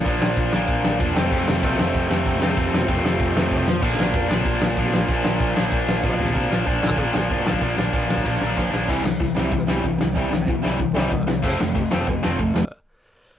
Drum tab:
CC |----------------|x---------------|----------------|x---------------|
RD |x---x---x---x---|----x---x---x---|x---x---x---x---|----x---x---x---|
HH |----------------|----------------|----------------|----------------|
SD |--o---o---o---o-|--o---o---o---o-|--o---o---o---o-|--o---o---o---o-|
FT |----------------|----------------|----------------|----------------|
BD |o---o---o---o---|o---o---o---o---|o---o---o---o---|o---o---o---o---|

CC |----------------|----------------|----------------|x---------------|
RD |x---x---x-------|----------------|----------------|----------------|
HH |----------------|o---o---o---o---|o---o-----------|----o---o---o---|
SD |--o---o---o-o---|--o---o---o---o-|--o---o-o-o-o-o-|--o---o---o---o-|
FT |--------------o-|----------------|----------------|----------------|
BD |o---o---o---o---|o---o--oo---o--o|o---o--oo---o---|o---o---o---o---|

CC |----------------|x---------------|
RD |----------------|----------------|
HH |o---o---o---o---|----o---o---o---|
SD |--o---o---o---o-|--o---o---o---o-|
FT |----------------|----------------|
BD |o---o---o---o---|o---o---o---o---|